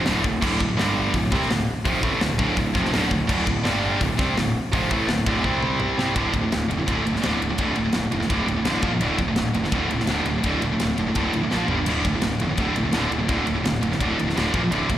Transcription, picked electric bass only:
0.06 D1
0.24 D1
0.43 D1
0.61 D1
0.78 G1
1.14 D1
1.32 C2
1.50 D1
1.85 F1
2.04 A1
2.21 D1
2.39 D1
2.57 D1
2.76 F1
2.93 D1
3.11 D1
3.30 D1
3.47 D1
3.64 G1
4.01 D1
4.19 C2
4.37 D1
4.73 F1
4.92 A1
5.08 D1
5.26 D1
5.45 C2
5.98 C2
6.16 D1
6.34 D1
6.52 D1
6.70 F1
6.89 D1
7.05 D1
7.24 D1
7.41 D1
7.59 D1
7.77 D1
7.95 D1
8.13 F1
8.30 D1
8.47 D1
8.65 A1
8.83 A#1
9.00 D1
9.19 D1
9.36 D1
9.54 F1
9.72 D1
9.89 D1
10.08 D1
10.26 D1
10.44 D1
10.62 D1
10.80 D1
10.98 F1
11.16 D1
11.34 A1
11.52 A#1
11.69 G1
11.87 D1
12.05 D1
12.22 D1
12.40 F1
12.58 D1
12.75 D1
12.93 D1
13.11 D1
13.29 D1
13.48 D1
13.64 D1
13.83 F1
14.01 D1
14.19 D1
14.36 D1
14.54 A#1
14.70 D1
14.90 D1

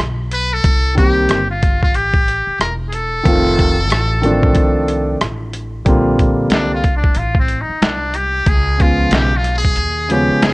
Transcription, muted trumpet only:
0.34 B4
0.53 A4
0.98 G4
1.51 F4
1.83 F4
1.95 G4
2.61 A#4
2.89 G#4
2.95 A4
6.53 D4
6.75 F4
6.97 D4
7.18 F4
7.39 C4
7.61 D#4
7.83 D4
8.16 G4
8.49 G#4
8.82 F4
9.15 G4
9.36 F4
9.58 G#4
10.12 G4
10.44 G#4

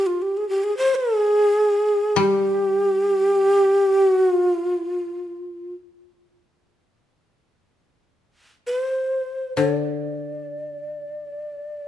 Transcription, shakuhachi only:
0.06 F4
0.22 G4
0.37 G#4
0.49 G4
0.64 G#4
0.77 C5
0.95 G#4
2.18 G4
4.00 F#4
4.45 F4
8.67 B4
8.79 C5
9.56 C#5
9.75 D5

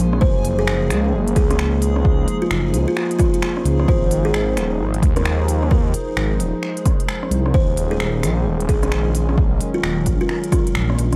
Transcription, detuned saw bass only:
0.00 A#1
0.22 F#1
0.68 F#1
0.90 C#2
1.13 F#1
1.36 C#2
2.51 F#1
2.73 C#2
3.65 C#2
3.88 G#1
4.34 G#1
4.57 D#1
4.79 G#1
5.03 D#2
6.17 G#1
6.40 D#1
7.31 C2
7.54 D#1
8.00 D#1
8.23 A#1
8.46 D#1
8.69 A#1
9.83 D#1
10.06 A#1
10.75 A#1
10.98 A#1

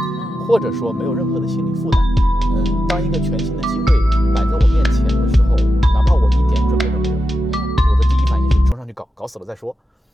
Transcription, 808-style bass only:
1.93 E1
2.17 E1
3.88 A1
4.61 A1
5.34 A1
5.83 B1
6.07 B1
7.78 C2
8.51 C2

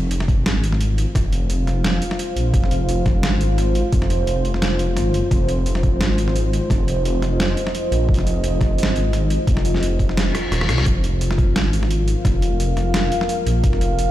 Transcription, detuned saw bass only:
Already playing: F1
0.46 G#1
1.15 F1
1.84 F1
2.36 A#1
2.54 F1
3.23 G#1
3.92 F1
4.62 F1
4.96 G#1
5.14 F#1
5.31 F1
6.01 G#1
6.70 F1
7.39 F1
7.91 A#1
8.09 F1
8.78 G#1
9.47 F1
10.16 F1
10.51 D#1
10.69 C2
10.86 F1
11.55 G#1
12.25 F1
12.94 F1
13.46 A#1

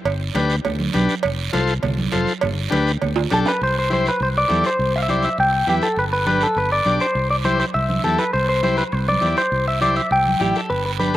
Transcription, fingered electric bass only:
0.05 G1
0.35 D2
0.65 D2
0.95 B1
1.25 F1
1.55 C2
1.84 C2
2.13 F1
2.43 G1
2.72 D2
3.02 D2
3.32 B1
3.62 C2
4.20 C2
4.50 E2
4.79 C2
5.38 C2
5.67 E2
5.97 G1
6.56 G1
6.86 B1
7.15 C2
7.75 C2
8.05 E2
8.34 C2
8.93 C2
9.22 E2
9.52 C2
10.11 C2
10.41 A1
10.70 G1

